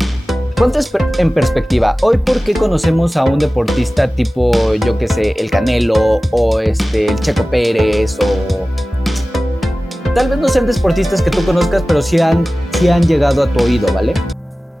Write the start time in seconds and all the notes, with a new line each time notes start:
Already playing: B1
0.00 cross-stick, snare, closed hi-hat
0.29 C2 G3 C4 E4 B4, closed hi-hat
0.57 F1 A3 C4 F4 C5, kick, closed hi-hat
0.85 closed hi-hat
0.99 F1 A3 C4 F4 C5, kick
1.14 cross-stick, closed hi-hat
1.42 E1 A3 C4 F4 C5, kick, closed hi-hat
1.70 F1, kick, closed hi-hat
1.99 closed hi-hat
2.13 E1, kick
2.27 cross-stick, snare, closed hi-hat
2.55 F1 A3 C4 F4 A4 C5, closed hi-hat
2.83 C2 G3 C4 E4 B4, kick, closed hi-hat
3.12 closed hi-hat
3.26 C2 G3 C4 E4 A4 B4, kick
3.40 cross-stick, closed hi-hat
3.68 B1 G3 C4 E4 B4, cross-stick, snare, closed hi-hat
3.97 C2, kick, closed hi-hat
4.25 closed hi-hat
4.39 B1
4.53 cross-stick, snare, closed hi-hat
4.81 C2 G3 C4 E4 B4, closed hi-hat
5.10 C2 A3 C4 E4 B4, kick, closed hi-hat
5.24 closed hi-hat
5.38 closed hi-hat
5.52 C2 A3 C4 E4 B4 C5, kick
5.67 closed hi-hat
5.81 closed hi-hat
5.95 B1 A3 C4 E4 B4 C5, kick, closed hi-hat
6.23 C2, kick, closed hi-hat
6.37 closed hi-hat
6.51 closed hi-hat
6.66 B1, kick
6.80 cross-stick, snare, closed hi-hat
6.94 closed hi-hat
7.08 C2 A3 C4 E4 A4 B4, closed hi-hat
7.22 snare
7.36 C2 G3 C4 E4 B4, kick, closed hi-hat
7.65 closed hi-hat
7.79 C2 G3 C4 E4 A4 B4, kick
7.93 cross-stick, closed hi-hat
8.21 B1 G3 C4 E4 B4, cross-stick, snare, closed hi-hat
8.49 C2, kick, closed hi-hat
8.78 closed hi-hat
8.92 B1
9.06 cross-stick, snare, closed hi-hat
9.34 C2 G3 C4 E4 B4, closed hi-hat
9.62 F1 F3 A3 C4 F4 C5, kick, closed hi-hat
9.91 closed hi-hat
10.05 F1 A3 C4 F4 C5, kick
10.19 cross-stick, closed hi-hat
10.47 E1 A3 C4 F4 C5, kick, closed hi-hat
10.76 F1, kick, closed hi-hat
10.90 C5 E5
11.04 B4 D5, closed hi-hat
11.18 E1 A4 C5, kick
11.32 F4 A4, cross-stick, snare, closed hi-hat
11.47 D4 F4
11.61 F1 A3 C4 F4 A4 C5, closed hi-hat
11.89 C2 G3 C4 E4 B4, kick, closed hi-hat
12.18 closed hi-hat
12.31 C2 G3 C4 E4 A4 B4, kick
12.46 cross-stick, closed hi-hat
12.74 B1 G3 C4 E4 B4, cross-stick, snare, closed hi-hat
13.02 C2, kick, closed hi-hat
13.31 closed hi-hat
13.45 B1
13.59 cross-stick, snare, closed hi-hat
13.87 C2 G3 C4 E4 B4, closed hi-hat
14.15 C2 A3 C4 E4 B4, kick, closed hi-hat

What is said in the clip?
ponte en perspectiva. Hoy, ¿por qué conocemos a un deportista tipo, yo qué sé, el Canelo o este, el Checo Pérez o tal vez no sean deportistas que tú conozcas, pero sí han, sí han llegado a tu oído, ¿vale?